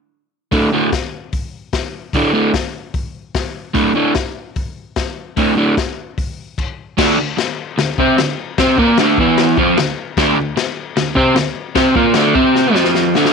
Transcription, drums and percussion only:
0.52 kick, open hi-hat
0.92 kick, snare, open hi-hat
1.33 kick, open hi-hat
1.73 kick, snare, open hi-hat
2.13 kick, open hi-hat
2.54 kick, snare, open hi-hat
2.94 kick, open hi-hat
3.35 kick, snare, open hi-hat
3.75 kick, open hi-hat
4.15 kick, snare, open hi-hat
4.56 kick, open hi-hat
4.96 kick, snare, open hi-hat
5.37 kick, open hi-hat
5.77 kick, snare, open hi-hat
6.18 kick, open hi-hat
6.58 kick, crash
6.98 kick, snare, crash
7.38 snare, crash
7.78 snare, crash
7.98 kick
8.18 snare, crash
8.58 kick, snare, crash
8.78 kick
8.97 snare, crash
9.18 kick
9.38 snare, crash
9.57 kick
9.77 snare, crash
10.17 kick, snare, crash
10.57 snare, crash
10.97 snare, crash
11.16 kick
11.36 snare, crash
11.75 kick, snare, crash
11.95 kick
12.14 snare, crash
12.35 kick
12.55 snare
12.75 snare
12.84 snare
12.95 snare
13.15 snare
13.25 snare

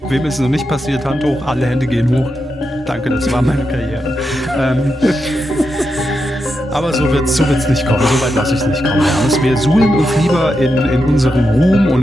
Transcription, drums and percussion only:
0.03 kendang high, kendang low
0.17 kendang slap
0.30 kendang slap
0.57 kendang low
0.70 kendang slap
0.83 kendang low
0.96 kendang slap
1.10 kendang high
1.22 kendang slap
1.35 kendang slap, kendang high
1.62 kendang slap, kendang high
1.87 kendang slap, kendang low
1.99 kendang slap
2.12 kendang high, kendang low
2.24 kendang slap
2.37 kendang slap
2.62 kendang low
2.74 kendang low
2.86 kendang high
2.98 kendang high
3.10 kendang high
3.47 kendang slap
3.59 kendang high
3.71 kendang slap
4.07 kendang low
4.19 kendang slap
4.30 kendang low
4.42 kendang slap
4.55 kendang high
4.67 kendang slap
4.78 kendang high
5.39 kendang slap
5.51 kendang high
5.64 kendang slap
5.74 kendang low
5.99 kendang high, kendang low
6.11 kendang slap
6.34 kendang slap
6.58 kendang slap
6.70 kendang low
6.93 kendang high
7.28 kendang slap
7.40 kendang high
7.53 kendang slap
7.88 kendang low
8.01 kendang slap
8.13 kendang low
8.25 kendang slap
8.36 kendang high
8.48 kendang slap
8.61 kendang high
8.96 kendang slap
9.08 kendang high
9.20 kendang slap
9.33 kendang high
9.45 kendang slap
9.56 kendang high, kendang low
9.80 kendang high, kendang low
9.93 kendang slap
10.17 kendang slap
10.41 kendang slap
10.52 kendang low
10.65 kendang slap
10.78 kendang high
11.13 kendang slap
11.25 kendang high
11.37 kendang slap
11.73 kendang low
11.86 kendang slap

